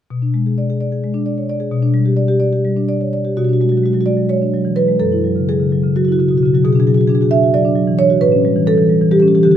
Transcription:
marimba
0.10 B2
0.22 D4
0.34 G#3
0.46 G#4
0.58 D5
0.70 G#4
0.80 D5
0.92 G#4
1.04 G#3
1.14 D4
1.26 D5
1.38 C#5
1.49 D5
1.60 G#4
1.72 B2
1.82 D4
1.94 G3
2.05 G4
2.16 D5
2.28 G4
2.40 D5
2.53 G4
2.65 G3
2.77 D4
2.89 D5
3.01 C#5
3.13 D5
3.25 G4
3.37 B2 F#4
3.44 F#4
3.49 D4
3.53 F#4
3.61 G#3 F#4
3.69 F#3 F#4
3.77 F#4
3.83 G#3 F#4
3.93 F#3 F#4
4.01 F#4
4.06 G#3 D5
4.17 F#3
4.29 G#3 C#5
4.42 D4
4.54 F#3
4.65 E3
4.76 F#3 B4
4.88 G#3
5.00 F#2 A4
5.12 E4
5.24 F#3
5.36 C#3
5.49 F#3 G#4
5.60 C#3
5.72 F#3
5.83 C#3
5.96 F#3 F#4
6.05 E4 F#4
6.12 F#4
6.19 C#3 F#4
6.28 B2 F#4
6.38 F#4
6.43 C#3 F#4
6.54 F#3 F#4
6.65 B2 G#4
6.72 D4 G#4
6.80 G#4
6.87 F#3 G#4
6.94 F#4 G#4
7.01 G#4
7.07 D4 G#4
7.15 G#4
7.21 F#4 G#4
7.31 D4 E5
7.44 F#4
7.54 F#3 D5
7.65 D4
7.75 F#3
7.87 E3
7.98 D4 C#5
8.10 F#4
8.21 A2 B4
8.32 C#4
8.45 G3
8.56 E3
8.67 G3 A4
8.78 E3
8.90 G3
9.01 E3
9.11 G3 G4
9.20 C#4 G4
9.28 G4
9.35 E3 G4
9.43 D3 G4
9.51 G4

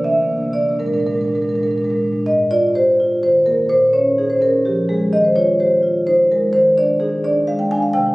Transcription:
marimba
0.04 C3 A#3 D4 E5
0.12 C3 A#3 D4
0.20 C3 A#3 D4
0.28 C3 A#3 D4
0.37 A#3 D4
0.42 C3 A#3 D4
0.51 C3 A#3 D4 D5
0.61 C3 A#3 D4
0.69 C3 A#3 D4
0.79 A#2 G#3 D4 A#4
0.86 A#2 G#3 D4 A#4
0.93 A#2 D4 A#4
0.98 G#3 D4 A#4
1.06 A#2 G#3 D4 A#4
1.14 A#2 G#3 D4 A#4
1.21 G#3 D4 A#4
1.25 A#2 A#4
1.29 D4
1.34 A#2 G#3 D4 A#4
1.42 A#2 G#3 D4 A#4
1.49 G#3 D4 A#4
1.54 A#2 A#4
1.58 G#3 D4
1.63 A#2 G#3 A#4
1.68 D4 A#4
1.73 A#2 G#3 D4
1.78 A#4
1.82 A#2 G#3 D4 A#4
1.89 A#2 D4 A#4
1.94 G#3 D4
2.02 A#2 G#3 D4
2.12 A#2 G#3 D4
2.20 D4
2.26 G#2 D#5
2.51 F4 D5
2.75 G4 C5
3.00 F4
3.23 D#3 C5
3.46 A#3 A#4
3.69 A#2 C5
3.93 C#4 C#5
4.18 D#4 G#4
4.30 C5
4.41 C#4 A#4
4.65 F3 G4
4.89 G#3 G#4
5.13 D#3 D#5
5.24 C5
5.36 F4 C#5
5.60 G4 C5
5.83 F4
6.07 D#4 C5
6.31 G#3 A#4
6.53 D#3 C5
6.77 D4 D5
7.00 D#4 G#4
7.24 D4 D5
7.47 G#3 F5
7.59 G5
7.71 D4 G#5
7.82 F5
7.93 C3 G5

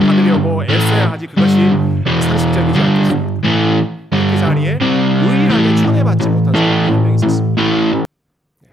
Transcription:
overdriven electric guitar
0.01 G2 D3 G3
0.34 G2 D3
0.69 A2 E3 A3
1.37 G2 D3 G3
1.72 G2 D3
2.06 E2 B2 E3
2.75 G2 D3 G3
3.09 G2 D3
3.43 A2 E3 A3
4.12 G2 D3 G3
4.46 G2 D3
4.81 C3 G3 C4
5.50 A2 E3 A3
5.84 A2 E3
6.20 A2 E3
6.54 A2 E3 A3
6.88 A2 E3
7.23 A2 E3
7.57 A2 E3 A3
7.92 A2 E3

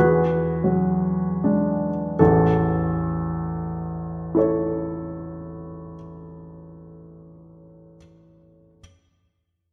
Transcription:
grand piano
Already playing: E2 F#4 G#4 B4
0.64 F#3
1.44 G#3 D4
2.19 A1 E2 A4
4.35 E4 A4 C#5

